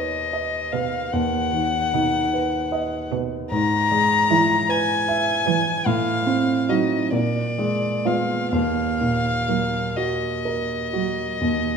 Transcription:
0.00 1.08 D#2 soft
0.00 1.53 D#3 soft
0.00 0.18 D#4 soft
0.00 0.57 B4 soft
0.00 0.74 D#5 medium
0.33 0.97 D#5 soft
0.73 1.03 B2 soft
0.73 1.37 B4 soft
0.73 1.14 F5 medium
1.13 3.48 D#2 soft
1.13 3.11 F#5 medium
1.53 2.17 D#3 soft
1.93 2.23 B2 soft
1.93 2.56 D#4 soft
2.34 2.96 B4 soft
2.72 3.36 D#5 soft
3.12 3.41 B2 soft
3.12 3.52 B4 soft
3.51 5.82 G#2 medium
3.51 4.71 A#5 medium
3.92 4.55 G#3 soft
4.31 4.60 E3 medium
4.31 4.93 E4 soft
4.69 5.31 B4 soft
4.69 5.88 G#5 medium
5.08 5.70 E5 soft
5.46 5.76 E3 medium
5.46 5.86 B4 soft
5.86 7.10 A2 medium
5.86 6.71 F5 medium
6.27 6.96 C4 soft
6.69 7.03 F#3 soft
6.69 7.10 D#4 soft
6.69 7.10 F#4 soft
6.69 7.13 D#5 medium
7.12 8.48 A#2 soft
7.12 8.08 D5 medium
7.58 8.34 G#3 soft
8.05 8.40 G#3 soft
8.05 8.49 B3 soft
8.05 8.49 F4 soft
8.05 8.52 F5 medium
8.52 11.37 D#2 soft
8.52 9.99 F5 medium
9.01 9.78 A#2 soft
9.48 9.85 F#3 soft
9.48 10.27 A#3 soft
9.97 10.75 F#4 soft
9.97 11.76 D#5 medium
10.45 11.22 A#4 soft
10.93 11.30 F#3 soft
10.93 11.69 F#4 soft
11.41 11.76 D#2 soft

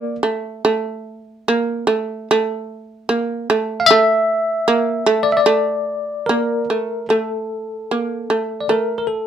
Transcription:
0.00 0.22 A#3 medium
0.00 0.15 D5 medium
0.23 0.64 A3 medium
0.65 1.47 A3 medium
1.48 1.87 A#3 medium
1.87 2.28 A3 medium
2.31 3.09 A3 medium
3.09 3.49 A#3 medium
3.50 3.89 A3 medium
3.80 3.87 F5 medium
3.86 5.29 E5 loud
3.91 4.67 A3 medium
4.68 5.06 A#3 medium
5.06 5.45 A3 medium
5.23 5.31 D5 medium
5.32 5.39 E5 medium
5.37 6.64 D5 medium
5.46 6.27 A3 medium
6.26 6.70 A#3 medium
6.26 7.05 A#4 medium
6.70 7.09 A3 medium
7.09 7.90 A3 medium
7.09 8.66 A4 medium
7.91 8.30 A#3 medium
8.30 8.68 A3 medium
8.61 8.68 D5 medium
8.69 9.27 A3 medium
8.69 8.97 A#4 medium
8.98 9.06 A#4 medium
9.07 9.27 A4 medium

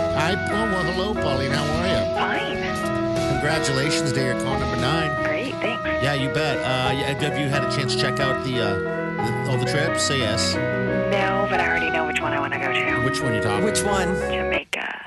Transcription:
0.00 0.46 F#2 medium
0.00 2.14 C#3 medium
0.00 2.14 A#3 medium
0.00 2.14 F#4 medium
0.00 0.24 E5 loud
0.16 0.38 F#4 medium
0.28 0.52 F#5 loud
0.49 1.12 C#2 medium
0.49 0.71 E4 medium
0.49 0.94 D#5 medium
0.82 1.04 F#4 medium
1.16 2.13 F#2 medium
1.16 1.38 E4 medium
1.16 1.52 C#5 medium
1.50 1.71 E4 medium
1.50 1.85 D#5 medium
1.82 2.04 E4 medium
1.82 2.17 E5 medium
2.16 2.79 E2 medium
2.16 4.48 E3 medium
2.16 4.48 G#3 medium
2.16 4.48 E4 medium
2.16 2.38 G#4 medium
2.16 2.35 F#5 loud
2.34 2.67 C#5 medium
2.50 2.71 F#4 medium
2.67 3.03 D#5 medium
2.83 3.47 B1 medium
2.83 3.05 E4 medium
3.01 3.36 E5 medium
3.16 3.38 F#4 medium
3.34 3.52 F#5 medium
3.50 4.47 E2 medium
3.50 3.72 E4 medium
3.50 3.86 A#4 medium
3.84 4.05 E4 medium
3.84 4.17 B4 medium
4.17 4.39 E4 medium
4.17 4.49 C#5 medium
4.50 5.14 D#2 loud
4.50 6.84 C#3 medium
4.50 6.83 F#3 medium
4.50 4.72 G#4 medium
4.50 6.83 D#5 medium
4.50 5.59 D#5 medium
4.84 5.06 F#4 medium
5.17 5.81 A#1 medium
5.17 5.39 D#4 medium
5.51 5.73 E4 medium
5.64 5.84 D#5 medium
5.85 6.81 D#2 medium
5.85 6.06 D#4 medium
5.85 6.21 D#5 medium
6.18 6.40 D#4 medium
6.18 6.53 A#4 medium
6.51 6.73 D#4 medium
6.51 7.27 B4 medium
6.85 7.48 E2 loud
6.85 9.18 E3 medium
6.85 9.18 G#3 medium
6.85 9.18 F#4 medium
6.85 7.07 G#4 medium
7.19 7.40 F#4 medium
7.31 7.41 C#5 medium
7.52 8.15 B1 medium
7.52 7.74 E4 medium
7.52 7.84 D#5 medium
7.86 8.08 F#4 medium
7.98 8.19 D#5 medium
8.19 9.16 E2 medium
8.19 8.41 E4 medium
8.19 8.36 D#5 loud
8.53 8.74 E4 medium
8.53 8.85 A#4 medium
8.86 9.08 E4 medium
8.86 9.68 B4 loud
9.18 9.83 B1 loud
9.18 11.52 F#3 medium
9.18 11.52 B3 medium
9.18 9.41 G#4 medium
9.18 11.52 G#4 medium
9.53 9.75 F#4 medium
9.66 9.90 C#5 loud
9.86 10.49 F#2 medium
9.86 10.08 D#4 medium
9.86 10.21 D#5 loud
10.20 10.42 E4 medium
10.33 10.53 C#5 medium
10.53 11.50 B1 loud
10.53 10.75 D#4 medium
10.53 10.85 B4 loud
10.87 11.09 D#4 medium
10.87 11.24 C#5 loud
11.21 11.42 D#4 medium
11.21 11.55 D#5 loud
11.54 12.17 D#2 loud
11.54 13.85 C#3 medium
11.54 13.85 C#4 medium
11.54 14.58 F#4 medium
11.54 11.75 G#4 loud
11.54 12.24 F#5 loud
11.87 12.09 F#4 medium
12.21 12.84 A#1 loud
12.21 12.42 E4 loud
12.54 12.76 F#4 medium
12.66 12.86 D#5 medium
12.87 13.84 D#2 loud
12.87 13.09 D#4 medium
12.87 13.23 D#5 loud
13.20 13.42 D#4 medium
13.20 13.56 A#4 medium
13.54 13.76 D#4 medium
13.54 14.23 B4 medium
13.87 14.50 C#2 loud
13.87 14.58 E3 medium
13.87 14.58 B3 medium
13.87 14.09 G#4 medium
13.87 14.58 D#5 medium
14.21 14.42 F#4 medium
14.21 14.58 C#5 loud
14.54 14.58 G#1 medium
14.54 14.58 E4 medium

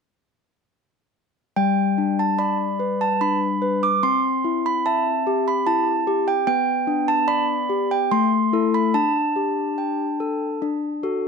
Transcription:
1.56 3.99 G3 soft
1.56 2.16 G5 medium
1.98 2.64 D4 soft
2.19 2.39 A5 medium
2.39 3.04 D5 soft
2.39 2.98 B5 medium
2.79 3.45 B4 soft
3.01 3.21 A5 medium
3.21 3.86 D4 soft
3.21 3.80 B5 medium
3.62 4.03 B4 soft
3.83 4.03 D6 medium
4.03 6.43 C4 soft
4.03 4.62 C6 medium
4.44 5.10 E4 soft
4.66 4.86 B5 medium
4.86 5.51 E5 soft
4.86 5.44 A5 medium
5.27 5.91 G4 soft
5.48 5.67 B5 medium
5.67 6.31 E4 soft
5.67 6.24 A5 medium
6.07 6.47 G4 soft
6.28 6.46 G5 medium
6.47 8.08 B3 medium
6.47 7.05 G5 medium
6.87 7.53 D4 soft
7.08 7.28 A5 medium
7.28 7.95 D5 soft
7.28 7.88 B5 medium
7.69 8.12 G4 soft
7.91 8.12 G5 medium
8.12 8.92 A3 medium
8.12 8.72 C6 medium
8.53 8.91 E4 soft
8.53 8.91 A4 soft
8.74 8.95 B5 medium
8.94 10.58 D4 medium
8.94 10.99 A5 medium
9.36 10.03 G4 soft
9.78 10.45 G5 soft
10.20 10.62 A4 soft
10.62 11.28 D4 soft
11.03 11.28 F#4 soft
11.03 11.28 A4 soft

